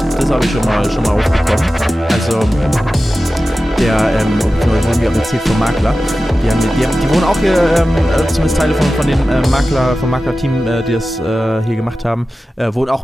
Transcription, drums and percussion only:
0.00 ride
0.11 shaker
0.21 closed hi-hat
0.42 snare, clap, ride
0.63 closed hi-hat
0.84 ride, shaker
1.05 kick, closed hi-hat, shaker
1.26 kick, ride
1.47 closed hi-hat
1.57 kick, shaker
1.68 ride
1.78 shaker
1.89 closed hi-hat
2.10 snare, clap, ride
2.31 closed hi-hat, high tom
2.41 kick, snare, closed hi-hat
2.52 mid tom, ride
2.62 mid tom
2.73 closed hi-hat, mid tom, shaker
2.83 mid tom
2.94 kick, crash
3.15 closed hi-hat
3.25 shaker
3.46 shaker
3.57 closed hi-hat
3.78 snare
3.99 closed hi-hat
4.20 shaker
4.41 kick, closed hi-hat, shaker
4.62 kick
4.83 closed hi-hat
4.93 kick, shaker
5.14 shaker
5.25 closed hi-hat
5.46 snare
5.67 closed hi-hat
5.77 kick, snare
6.08 closed hi-hat, shaker
6.29 kick
6.50 closed hi-hat
6.61 shaker
6.82 shaker
6.92 closed hi-hat
7.13 snare
7.34 closed hi-hat
7.55 shaker
7.76 kick, closed hi-hat, shaker
7.97 kick
8.18 closed hi-hat
8.29 kick, shaker
8.50 shaker
8.60 closed hi-hat
8.81 snare
9.02 closed hi-hat
9.13 kick, snare
9.44 kick, crash

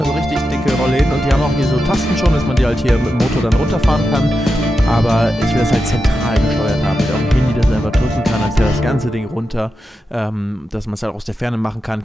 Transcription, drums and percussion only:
0.05 closed hi-hat
0.36 closed hi-hat
0.52 closed hi-hat
0.68 snare, closed hi-hat, tambourine
0.99 kick, closed hi-hat
1.31 kick, closed hi-hat
1.62 closed hi-hat
1.94 snare, closed hi-hat, tambourine
2.26 kick, closed hi-hat
2.57 kick, closed hi-hat
2.88 kick, closed hi-hat
3.05 closed hi-hat
3.20 snare, closed hi-hat, tambourine
3.52 kick, closed hi-hat
3.68 closed hi-hat
3.83 kick, closed hi-hat
4.15 closed hi-hat
4.46 snare, closed hi-hat, tambourine
4.78 kick, closed hi-hat
5.09 closed hi-hat
5.42 closed hi-hat
5.57 closed hi-hat
5.73 snare, closed hi-hat, tambourine
6.05 kick, closed hi-hat
6.21 closed hi-hat
6.36 kick, closed hi-hat
6.68 closed hi-hat
6.99 snare, closed hi-hat, tambourine
7.31 kick, closed hi-hat
7.63 kick, closed hi-hat
7.94 kick, closed hi-hat
8.10 closed hi-hat
8.25 snare, closed hi-hat, tambourine
8.57 kick, crash

